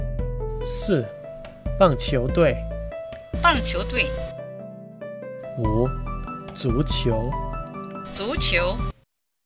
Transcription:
0.00 0.18 E1 loud
0.00 2.30 D3 medium
0.00 0.19 E3 medium
0.00 0.39 G3 medium
0.00 0.61 B3 medium
0.00 0.17 D5 medium
0.19 0.90 E1 loud
0.19 0.38 B4 medium
0.19 cajon bass loud
0.40 0.61 G3 medium
0.40 0.59 A4 medium
0.40 cajon slap soft
0.46 cajon slap soft
0.51 cajon slap soft
0.56 cajon slap soft
0.61 0.80 B4 loud
0.61 cajon slap soft
0.82 1.01 E5 medium
0.82 cajon slap soft
1.03 1.22 D5 medium
1.03 cajon slap soft
1.14 cajon slap soft
1.24 1.63 E5 medium
1.24 cajon slap soft
1.45 cajon slap loud
1.66 2.06 E1 loud
1.66 1.85 D5 medium
1.66 cajon bass loud
1.87 2.06 B4 medium
1.87 cajon slap soft
2.08 2.28 E1 loud
2.08 2.27 D5 medium
2.08 cajon slap soft
2.29 2.89 A1 loud
2.29 2.48 C5 loud
2.29 cajon bass loud
2.49 2.69 E5 medium
2.49 cajon slap soft
2.71 2.90 D5 medium
2.71 cajon slap soft
2.92 3.31 E5 medium
2.92 cajon slap soft
3.12 cajon slap loud
3.34 3.54 A1 loud
3.34 3.52 D5 medium
3.34 cajon bass loud
3.54 4.26 A1 loud
3.54 3.73 C5 medium
3.54 cajon bass loud
3.76 3.94 B4 medium
3.76 cajon slap soft
3.81 cajon slap soft
3.87 cajon slap soft
3.92 cajon slap soft
3.96 5.00 C3 loud
3.96 4.15 C5 loud
3.96 cajon slap soft
4.17 5.22 E3 medium
4.17 4.36 E5 medium
4.17 cajon slap soft
4.38 5.42 G3 medium
4.38 4.57 D5 medium
4.38 cajon slap soft
4.45 cajon slap soft
4.52 cajon slap soft
4.59 5.64 A3 medium
4.59 4.99 E5 medium
4.59 cajon slap soft
4.66 cajon slap soft
4.74 cajon slap soft
5.01 5.64 C3 medium
5.01 5.20 D5 medium
5.22 5.41 C5 medium
5.43 5.64 G3 medium
5.43 5.62 E5 medium
5.64 6.25 E1 loud
5.64 6.67 D3 loud
5.64 8.90 E3 medium
5.64 8.90 B3 medium
5.64 8.90 G4 medium
5.64 8.90 D5 medium
5.64 5.83 B5 loud
5.64 cajon bass loud
5.85 6.90 E3 medium
5.85 6.04 E6 medium
5.85 cajon slap soft
6.06 7.10 G3 medium
6.06 6.25 D6 medium
6.06 cajon slap soft
6.27 7.32 B3 medium
6.27 6.67 E6 medium
6.27 cajon slap soft
6.48 cajon slap loud
6.69 6.89 E1 loud
6.69 7.31 D3 medium
6.69 6.88 D6 medium
6.69 cajon bass loud
6.90 7.61 E1 loud
6.90 7.09 B5 medium
6.90 cajon bass loud
7.11 7.73 G3 medium
7.11 7.30 A5 medium
7.11 cajon slap soft
7.17 cajon slap soft
7.22 cajon slap soft
7.27 cajon slap soft
7.32 8.36 D3 loud
7.32 7.72 E5 loud
7.32 7.51 B5 loud
7.32 cajon slap soft
7.53 8.58 E3 medium
7.53 7.72 E6 medium
7.53 cajon slap soft
7.74 8.78 G3 loud
7.74 7.93 D6 medium
7.74 cajon slap soft
7.85 cajon slap soft
7.95 8.90 B3 medium
7.95 8.35 E6 medium
7.95 cajon slap soft
8.16 cajon slap loud
8.37 8.77 E1 loud
8.37 8.90 D3 medium
8.37 8.90 D5 medium
8.37 8.56 D6 medium
8.37 cajon bass loud
8.58 8.77 B5 medium
8.58 cajon slap soft
8.79 8.90 E1 loud
8.79 8.90 G3 medium
8.79 8.90 D6 medium
8.79 cajon slap soft

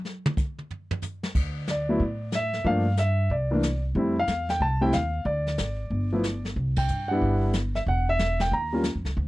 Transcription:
0.05 snare soft
0.26 mid tom loud
0.37 kick medium
0.37 hi-hat pedal medium
0.59 mid tom soft
0.71 floor tom medium
0.91 floor tom loud
1.02 floor tom medium
1.02 hi-hat pedal medium
1.23 snare medium
1.35 1.97 D2 medium
1.35 brush sweep soft
1.35 kick medium
1.35 crash medium
1.67 2.36 D5 medium
1.67 snare medium
1.67 hi-hat pedal medium
1.89 2.00 F#3 medium
1.89 2.00 A3 medium
1.89 2.00 B3 medium
1.89 2.00 E4 medium
2.00 2.62 A2 medium
2.00 brush sweep soft
2.00 kick soft
2.32 2.65 E5 medium
2.32 snare medium
2.32 hi-hat pedal medium
2.53 snare soft
2.64 3.27 G2 medium
2.64 2.84 F3 medium
2.64 2.85 A3 medium
2.64 2.84 A#3 medium
2.64 2.85 D4 medium
2.64 3.00 F5 medium
2.64 brush sweep soft
2.64 kick soft
2.97 3.32 E5 medium
2.97 snare medium
2.97 hi-hat pedal medium
3.30 3.92 C2 medium
3.30 3.81 D5 medium
3.30 brush sweep soft
3.30 kick soft
3.51 3.62 E3 medium
3.51 3.62 A3 medium
3.51 3.62 A#3 medium
3.51 3.63 D4 medium
3.63 snare medium
3.63 hi-hat pedal medium
3.95 4.26 F2 medium
3.95 4.15 G3 medium
3.95 4.15 A3 medium
3.95 4.15 C4 medium
3.95 4.16 E4 medium
3.95 brush sweep soft
3.95 kick soft
4.19 4.49 F5 loud
4.27 4.58 E2 medium
4.27 snare medium
4.27 hi-hat pedal medium
4.49 4.62 G5 medium
4.49 snare soft
4.60 4.91 C2 medium
4.60 4.83 A5 medium
4.60 brush sweep soft
4.60 kick soft
4.81 4.92 G3 medium
4.81 4.92 A3 medium
4.81 4.92 C4 medium
4.81 4.93 E4 medium
4.81 4.94 G5 medium
4.92 5.24 D#2 medium
4.92 5.24 F5 medium
4.92 snare medium
4.92 hi-hat pedal medium
5.25 5.56 D2 medium
5.25 6.41 D5 medium
5.25 brush sweep soft
5.25 kick soft
5.47 snare soft
5.58 5.89 G#1 medium
5.58 snare medium
5.58 hi-hat pedal medium
5.90 6.53 G1 medium
5.90 brush sweep soft
5.90 kick soft
6.12 6.23 F3 medium
6.12 6.23 A3 soft
6.12 6.24 B3 medium
6.12 6.24 E4 medium
6.23 snare medium
6.23 hi-hat pedal medium
6.45 snare soft
6.56 6.87 C2 medium
6.56 brush sweep soft
6.56 kick soft
6.76 7.08 G5 medium
6.76 kick medium
6.76 ride medium
6.88 7.20 G2 medium
6.88 hi-hat pedal soft
7.08 7.53 G3 medium
7.08 7.53 B3 medium
7.08 7.53 D4 medium
7.08 7.50 F#5 medium
7.13 7.53 E4 medium
7.21 7.84 G1 medium
7.21 brush sweep soft
7.21 kick soft
7.53 snare medium
7.53 hi-hat pedal medium
7.75 7.80 E5 medium
7.75 snare soft
7.86 8.49 E1 medium
7.86 8.07 F#5 medium
7.86 brush sweep soft
7.86 kick soft
8.09 8.39 E5 loud
8.19 snare medium
8.19 hi-hat pedal soft
8.40 8.53 G5 medium
8.40 snare medium
8.51 8.92 D#2 medium
8.51 8.83 A#5 medium
8.51 brush sweep soft
8.51 kick soft
8.73 8.83 G3 medium
8.73 8.84 A#3 medium
8.73 8.84 C#4 soft
8.73 8.84 F4 medium
8.83 snare medium
8.83 hi-hat pedal medium
8.95 9.04 F2 medium
9.05 9.16 C#2 medium
9.05 snare soft
9.17 9.27 D2 medium
9.17 brush sweep soft
9.17 kick soft

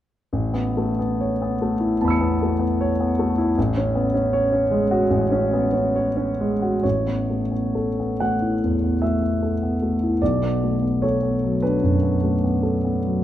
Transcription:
0.33 1.97 A1 soft
0.54 0.89 B3 soft
0.77 0.99 A3 soft
0.99 1.33 B3 soft
1.21 1.53 C#5 soft
1.42 1.74 B3 soft
1.62 1.93 A3 soft
1.80 2.12 E4 soft
2.01 2.33 E2 soft
2.01 3.53 A5 soft
2.01 3.55 B5 soft
2.08 3.56 E6 soft
2.08 3.57 C#7 soft
2.21 2.53 B3 soft
2.42 2.61 A3 soft
2.59 2.91 B3 soft
2.81 3.11 C#5 soft
3.00 3.31 B3 soft
3.19 3.49 A3 soft
3.38 3.57 E4 soft
3.58 5.06 A1 soft
3.77 4.06 C#4 soft
3.95 4.13 B3 soft
4.14 4.43 C#4 soft
4.33 4.63 C#5 soft
4.52 4.82 C#4 soft
4.71 5.02 G#3 soft
4.91 5.23 F#4 soft
5.10 6.80 A1 soft
5.32 5.65 C#4 soft
5.53 5.74 B3 soft
5.73 6.08 C#4 soft
5.96 6.31 C#5 soft
6.17 6.53 C#4 soft
6.41 6.76 G#3 soft
6.62 6.84 F#4 soft
6.83 8.58 A1 soft
6.83 8.19 C#5 medium
7.07 7.41 B3 soft
7.30 7.51 A3 soft
7.51 7.88 B3 soft
7.75 8.11 A4 soft
8.00 8.34 B3 soft
8.20 8.54 A3 soft
8.20 9.02 F#5 medium
8.42 8.74 E4 soft
8.63 8.95 E2 soft
8.84 9.14 B3 soft
9.02 9.22 A3 soft
9.02 10.21 E5 soft
9.22 9.54 B3 soft
9.42 9.74 A4 soft
9.63 9.94 B3 soft
9.82 10.13 A3 soft
10.03 10.22 E4 soft
10.22 11.79 B1 soft
10.22 11.02 D5 medium
10.43 10.74 B3 soft
10.64 10.82 A3 soft
10.82 11.14 B3 soft
11.02 11.35 A4 soft
11.02 11.63 C#5 medium
11.23 11.55 B3 soft
11.43 11.75 F#3 soft
11.63 11.94 D4 soft
11.63 13.23 B4 medium
11.83 12.14 F#2 soft
12.03 12.34 B3 soft
12.24 12.43 A3 soft
12.44 12.76 B3 soft
12.63 12.98 A4 soft
12.85 13.21 B3 soft
13.06 13.23 F#3 soft

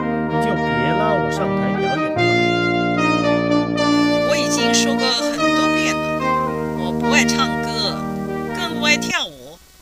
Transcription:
0.00 1.99 D#2 medium
0.00 0.13 A#3 medium
0.00 0.27 A#3 medium
0.00 0.27 A#4 medium
0.28 0.53 A#3 loud
0.28 0.54 A#3 loud
0.28 0.53 A#4 medium
0.54 1.32 A#3 medium
0.54 1.32 A#3 loud
0.54 1.31 A#4 loud
1.36 1.73 G3 medium
1.36 1.76 G3 medium
1.36 1.73 G4 loud
1.75 1.85 G4 medium
1.75 1.96 G5 loud
1.95 2.14 D#4 medium
1.95 2.15 D#4 medium
1.95 2.05 D#5 loud
2.15 5.07 A#1 loud
2.15 3.33 A#2 medium
2.15 2.93 F4 loud
2.15 2.92 F5 loud
2.96 3.22 D#4 loud
2.96 3.10 D#4 loud
2.96 3.22 D#5 loud
3.23 3.36 D4 loud
3.23 3.48 D5 loud
3.50 3.63 D4 medium
3.50 3.62 D5 loud
3.76 4.54 D4 loud
3.76 4.55 D4 loud
3.76 4.53 D5 loud
4.58 4.98 A#3 loud
4.58 4.96 A#3 medium
4.58 4.95 A#4 loud
4.97 5.08 A#3 medium
4.97 5.07 A#4 loud
5.18 5.37 D4 medium
5.18 5.29 D4 medium
5.18 5.28 D5 medium
5.38 8.65 D#2 medium
5.38 6.16 D#4 medium
5.38 6.16 D#4 loud
5.38 6.15 D#5 loud
6.19 6.32 C4 loud
6.19 6.46 C4 loud
6.19 6.45 C5 loud
6.46 6.72 A#3 medium
6.46 6.60 A#3 medium
6.46 6.72 A#4 medium
6.73 7.00 A#3 medium
6.73 6.87 A#3 medium
6.73 6.86 A#4 medium
7.01 7.80 A#3 medium
7.01 7.80 A#4 loud
7.83 8.23 G3 medium
7.83 8.25 G3 medium
7.83 8.23 G4 medium
8.25 8.35 G3 medium
8.25 8.36 G3 medium
8.25 8.46 G4 medium
8.46 8.56 A#3 medium
8.46 8.67 A#3 medium
8.46 8.67 A#4 medium
8.69 9.11 A#1 medium
8.69 9.11 A#3 medium
8.69 9.11 A#4 medium

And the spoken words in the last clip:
你就别拉我上台表演了吧。我已经说过很多遍了，我不爱唱歌，更不爱跳舞，